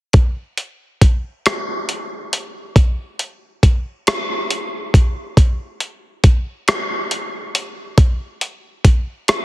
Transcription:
0.13 kick medium
0.13 closed hi-hat soft
0.57 closed hi-hat soft
1.01 kick medium
1.01 closed hi-hat medium
1.46 cross-stick medium
1.46 closed hi-hat soft
1.89 closed hi-hat soft
2.33 closed hi-hat medium
2.76 kick medium
2.76 closed hi-hat soft
3.19 closed hi-hat soft
3.63 kick medium
3.63 closed hi-hat medium
4.07 cross-stick medium
4.07 closed hi-hat soft
4.50 closed hi-hat medium
4.94 kick medium
4.94 closed hi-hat medium
5.37 kick medium
5.37 closed hi-hat medium
5.80 closed hi-hat soft
6.24 kick medium
6.24 closed hi-hat medium
6.68 cross-stick medium
6.68 closed hi-hat medium
7.11 closed hi-hat medium
7.55 closed hi-hat medium
7.98 kick medium
7.98 closed hi-hat medium
8.41 closed hi-hat soft
8.85 kick medium
8.85 closed hi-hat medium
9.28 cross-stick medium
9.28 closed hi-hat medium

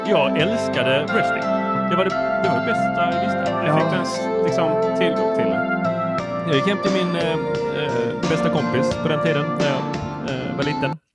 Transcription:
0.00 0.35 C2 medium
0.00 0.72 A2 medium
0.00 0.80 G3 medium
0.00 6.15 G3 medium
0.00 0.39 C4 soft
0.00 0.69 C4 medium
0.00 0.71 A4 medium
0.00 1.41 A4 medium
0.05 3.55 E4 medium
0.39 0.72 G1 medium
0.39 1.07 C4 medium
0.73 1.72 A1 medium
0.73 3.45 A2 medium
0.73 10.93 F3 medium
0.73 6.15 C4 medium
1.08 3.11 C4 soft
1.08 1.45 F5 loud
1.42 2.44 A4 medium
1.42 2.13 E5 loud
1.75 2.40 C2 medium
2.10 4.82 A3 medium
2.10 3.49 F5 loud
2.43 2.76 A1 medium
2.43 4.14 A4 medium
2.78 3.10 C2 medium
3.12 3.44 G1 medium
3.12 3.79 C4 medium
3.46 4.44 A1 medium
3.46 6.19 A2 medium
3.46 3.82 D5 loud
3.80 5.83 C4 soft
3.80 4.16 C5 medium
4.14 5.16 A4 medium
4.14 5.53 A4 medium
4.48 5.81 C2 medium
4.48 5.50 E4 medium
4.82 6.18 A3 medium
5.16 8.66 A4 medium
5.52 5.86 F5 loud
5.84 6.17 A1 medium
5.84 6.26 C4 soft
5.84 6.21 E5 medium
6.18 7.17 A#1 medium
6.18 10.93 D3 medium
6.18 8.89 A#3 medium
6.18 8.91 A#3 medium
6.18 7.23 D5 loud
6.18 kick medium
6.18 closed hi-hat medium
6.53 7.54 D4 medium
6.53 closed hi-hat soft
6.84 9.46 D5 medium
6.84 snare medium
6.84 closed hi-hat medium
7.20 7.86 D2 medium
7.20 8.22 F4 medium
7.20 8.25 A#4 medium
7.20 kick medium
7.20 closed hi-hat medium
7.55 8.56 D4 medium
7.55 kick medium
7.55 closed hi-hat medium
7.89 8.21 A#1 medium
7.89 closed hi-hat soft
8.23 8.56 D2 medium
8.23 9.93 F4 medium
8.23 8.59 D5 medium
8.23 snare medium
8.23 closed hi-hat medium
8.57 8.90 A1 medium
8.57 9.25 D4 medium
8.57 8.92 C5 medium
8.57 closed hi-hat soft
8.91 9.90 A#1 medium
8.91 10.93 A#3 medium
8.91 10.93 C4 medium
8.91 10.27 D5 loud
8.91 kick medium
8.91 closed hi-hat medium
9.26 10.27 D4 soft
9.26 closed hi-hat soft
9.60 10.61 A4 medium
9.60 snare loud
9.60 closed hi-hat medium
9.93 10.93 D2 medium
9.93 10.93 F4 soft
9.93 kick medium
9.93 closed hi-hat medium
10.28 10.93 D4 medium
10.28 kick medium
10.28 closed hi-hat medium
10.62 10.93 A4 medium
10.62 kick medium
10.62 closed hi-hat medium

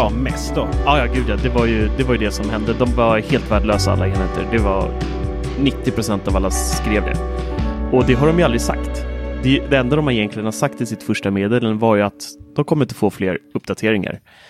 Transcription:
0.00 0.69 B1 medium
0.00 0.22 D3 medium
0.00 0.68 D3 medium
0.00 0.68 A3 medium
0.00 0.68 B3 loud
0.00 0.52 C#4 medium
0.00 0.25 A4 medium
0.00 0.74 A4 medium
0.00 0.72 B4 medium
0.00 0.27 C#5 medium
0.00 7.60 C#6 medium
0.09 ride soft
0.09 shaker soft
0.28 0.67 D3 loud
0.28 0.68 A4 medium
0.28 ride medium
0.28 low conga medium
0.28 shaker loud
0.32 0.69 E5 loud
0.52 0.70 C#4 medium
0.52 shaker soft
0.68 3.65 F#4 medium
0.68 0.94 B4 medium
0.68 kick loud
0.68 ride medium
0.72 3.05 B1 loud
0.72 7.54 E3 medium
0.72 7.54 G3 medium
0.72 4.12 D4 medium
0.72 3.68 G4 medium
0.72 shaker soft
0.78 3.70 D5 medium
0.96 shaker soft
1.15 1.37 D4 medium
1.15 ride medium
1.15 shaker medium
1.38 snare medium
1.38 shaker soft
1.58 snare loud
1.58 ride medium
1.58 shaker medium
1.81 1.99 E4 medium
1.81 kick loud
1.81 shaker soft
2.00 2.23 B4 medium
2.00 ride medium
2.00 shaker medium
2.25 shaker soft
2.43 2.65 D4 medium
2.43 ride medium
2.43 shaker soft
2.66 snare medium
2.66 shaker soft
2.86 kick loud
2.86 ride medium
2.86 shaker medium
3.09 3.69 B1 medium
3.09 3.27 E4 medium
3.09 low conga medium
3.09 shaker soft
3.29 3.51 B4 medium
3.29 snare loud
3.29 ride medium
3.29 shaker soft
3.51 kick loud
3.51 shaker soft
3.71 4.11 F#1 loud
3.71 3.94 D4 medium
3.71 4.10 F#4 medium
3.71 4.11 G4 medium
3.71 ride medium
3.71 shaker medium
3.75 4.12 F#5 loud
3.95 shaker soft
4.11 6.46 F#4 medium
4.11 kick loud
4.11 ride medium
4.11 shaker medium
4.16 5.87 B1 medium
4.16 6.48 G4 medium
4.20 6.50 D5 loud
4.38 4.56 E4 medium
4.38 shaker soft
4.58 4.80 B4 medium
4.58 kick loud
4.58 ride medium
4.58 shaker medium
4.81 ride soft
4.81 low conga medium
4.81 shaker soft
5.01 5.22 D4 medium
5.01 snare loud
5.01 ride medium
5.01 shaker medium
5.24 kick medium
5.24 shaker soft
5.44 snare medium
5.44 ride medium
5.44 shaker medium
5.66 5.85 E4 medium
5.66 ride soft
5.66 shaker soft
5.86 6.25 F#1 medium
5.86 6.08 B4 medium
5.86 ride medium
5.86 shaker medium
6.09 shaker soft
6.29 7.54 B1 medium
6.29 6.51 D4 medium
6.29 kick medium
6.29 ride medium
6.29 shaker medium
6.51 6.67 F#4 loud
6.51 6.68 G4 medium
6.51 shaker soft
6.55 6.69 D5 loud
6.70 7.12 F#4 medium
6.70 7.13 G4 medium
6.70 snare loud
6.70 ride medium
6.70 shaker medium
6.75 7.14 D5 loud
6.94 7.13 E4 medium
6.94 ride soft
6.94 shaker soft
7.14 7.37 B4 medium
7.14 ride medium
7.14 low conga medium
7.14 shaker loud
7.37 snare soft
7.37 shaker soft
7.51 7.79 D4 medium
7.57 7.83 B1 medium
7.57 11.76 B2 medium
7.57 11.77 A3 medium
7.57 7.83 A3 medium
7.57 11.77 D4 medium
7.57 7.83 A4 medium
7.57 11.77 C#5 loud
7.57 kick loud
7.57 snare medium
7.65 7.87 C#5 medium
7.95 12.44 D4 medium
8.00 10.11 B1 medium
8.00 8.25 A3 loud
8.00 12.47 A4 medium
8.00 kick loud
8.00 crash medium
8.08 12.50 C#5 medium

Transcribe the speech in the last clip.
som mest då. Ja, ja, gud ja. Det var, ju, det var ju det som hände. De var helt värdelösa alla enheter. Det var 90 procent av alla skrev det. Och det har de ju aldrig sagt. Det, det enda de egentligen har sagt i sitt första meddelande var ju att de kommer inte få fler uppdateringar.